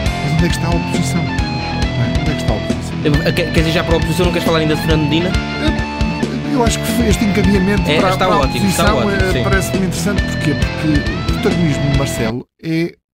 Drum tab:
CC |x---x---x---x---|x---x---x---x---|x---x---x---x---|x---x---x---x---|
SD |--------o-------|--------o-------|--------o-------|--------o-----o-|
FT |----------------|----------------|----------------|---------------o|
BD |o--oo-o-----o---|o--oo-o-----o---|o--oo-o-----o---|o--oo-o-----o---|

CC |x---x---x---x---|x---x---x---x---|x---x---x---x---|
SD |--------o-------|--------o-------|--------o-------|
FT |----------------|----------------|----------------|
BD |o--oo-o-----o---|o--oo-o-----o---|o--oo-o-----o---|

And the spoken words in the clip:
mas onde é que está a oposição? É? Onde é que está a oposição? Quer dizer, já para a oposição não queres falar ainda de Fernando Medina? É, eu acho que este encadeamento é, para, para a oposição é, parece-me interessante. Porquê? Porque o protagonismo de Marcelo é